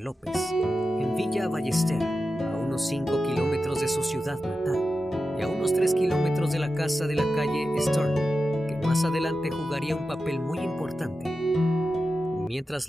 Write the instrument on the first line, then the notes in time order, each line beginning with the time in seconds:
steel-string acoustic guitar
0.26 E4
0.34 F#4
0.63 A2
1.03 E4
1.71 E3
2.00 E4
2.39 A2 C#4
3.07 G#4
3.36 F#2 A4
3.76 A4
4.43 F#3
4.74 E4
5.12 C#3 E4
5.42 F#4
5.81 A3
6.10 D3 A4
6.50 E4
7.17 A3 B4
7.47 F#4
7.77 D5
7.85 D3 C#5
8.16 A4
8.53 E4
8.82 E3 B4
9.22 G#4
9.51 B4
9.90 E4
10.20 G#4
10.56 B2 C#5
11.25 F#4
11.54 E3
11.94 E4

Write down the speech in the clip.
López, en Villa Ballester, a unos 5 kilómetros de su ciudad natal y a unos 3 kilómetros de la casa de la calle Sterney, que más adelante jugaría un papel muy importante. Mientras